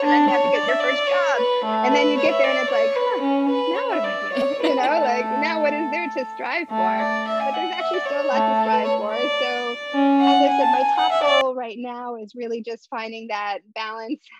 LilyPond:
\new Staff \with { instrumentName = "Violin" } { \time 6/8 \key a \major \tempo 4. = 75 << { d'8 cis''8 d''16 e''16 d''8 cis''8 b'8 | a8 b'8 cis''16 e''16 d''8 cis''8 b'8 | cis'8 b'8 cis''16 e''16 d''8 cis''8 b'16 gis'16 | a'2~ a'8 r8 |
a8 d''8 e''16 gis''16 fis''8 e''16 d''16 cis''8 | a8 a'16 b'16 cis''8 d''4. | cis'8 fis''8 gis''16 a''16 gis''8 fis''16 e''16 d''8 | } \\ { r2. | r2. | r2. | a4. r4. |
r2. | r2. | r2. | } >> }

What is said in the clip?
And then you have to get your first job. And then you get there and it's like, huh, now what do I do? You know, like now what is there to strive for? But there's actually still a lot to strive for. So, as I said, my top goal right now is really just finding that balance